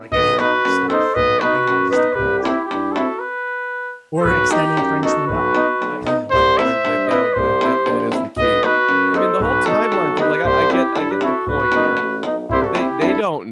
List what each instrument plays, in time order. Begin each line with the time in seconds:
0.12 tuba B1, clarinet B4, trumpet D#5, davul low
0.38 euphonium B3, trombone D#4, clarinet F#4, trumpet B4, davul high
0.65 tuba F#2, davul high
0.88 euphonium B3, trombone D#4, clarinet A4, trumpet C5, davul high
1.14 tuba B1, clarinet B4, trumpet D#5, davul low
1.39 euphonium B3, trombone D#4, clarinet F#4, trumpet B4, davul high
1.68 tuba F#2, davul high
1.90 clarinet B4, trumpet D#5, davul high
1.95 euphonium B3, trombone D#4
2.13 clarinet G4, trumpet B4
2.19 tuba C2, davul low
2.38 trumpet G4
2.43 euphonium C4, clarinet E4, trombone E4, davul high
2.65 clarinet E4, trumpet G4
2.71 tuba G2, davul high
2.92 clarinet F#4, trumpet A4, davul high
2.96 euphonium C4, trombone E4
3.19 trumpet B4
4.16 trumpet C5
4.21 clarinet A4, trumpet B4
4.25 tuba B1, clarinet F#4, davul low
4.51 euphonium B3, trombone D#4, clarinet D#4, trumpet G4, davul high
4.77 tuba F#2, davul high
5.02 euphonium B3, trombone D#4, clarinet F#4, trumpet A4, davul high
5.27 tuba B1, clarinet F#4, trumpet B4, davul low
5.55 euphonium B3, trombone D#4, davul high
5.81 tuba B1, davul high
6.06 euphonium B3, trombone D#4, davul high
6.30 tuba C2, clarinet G4, trumpet C5, davul low
6.58 euphonium C4, trombone E4, clarinet C5, trumpet E5, davul high
6.84 tuba G2, davul high
7.07 euphonium C4, trombone E4, trumpet D#5, davul high
7.12 clarinet B4
7.33 tuba C2, trumpet C5, davul low
7.39 clarinet G4
7.49 davul high
7.61 euphonium C4, trombone E4, davul high
7.74 davul high
7.86 tuba A#1, davul high
8.00 davul high
8.12 euphonium C4, trombone E4, davul high
8.25 davul high
8.36 tuba B1, trumpet D#5, davul low
8.41 clarinet B4
8.63 euphonium B3, trombone D#4, clarinet F#4, trumpet B4, davul high
8.88 tuba F#2, davul high
9.14 euphonium B3, trombone D#4, clarinet A4, trumpet C5, davul high
9.40 tuba B1, clarinet F#4, trumpet B4, davul low
9.65 euphonium B3, trombone D#4, clarinet F#4, trumpet A4, davul high
9.92 tuba B1, davul high
10.17 euphonium B3, trombone D#4, clarinet G4, trumpet B4, davul high
10.44 tuba C2, clarinet G4, trumpet C5, davul low
10.70 euphonium C4, trombone E4, clarinet E4, trumpet G4, davul high
10.95 tuba G2, clarinet E4, trumpet A4, davul high
11.10 clarinet G4, trumpet B4
11.21 euphonium C4, trombone E4, clarinet F#4, trumpet A4, davul high
11.47 tuba B1, clarinet F#4, trumpet B4, davul low
11.60 davul high
11.72 tuba F#1, euphonium B3, trombone D#4, davul high
11.85 davul high
11.97 tuba A1, davul high
12.23 tuba B1, euphonium B3, trombone D#4, davul high
12.49 tuba C2, euphonium C4, trombone E4, clarinet G4, trumpet C5, davul low
12.63 clarinet F#4, trumpet A4, davul high
12.75 euphonium C4, trombone E4, clarinet E4, trumpet G4, davul high
13.00 tuba G2, euphonium C4, trombone E4, clarinet E4, trumpet A4, davul high
13.15 davul high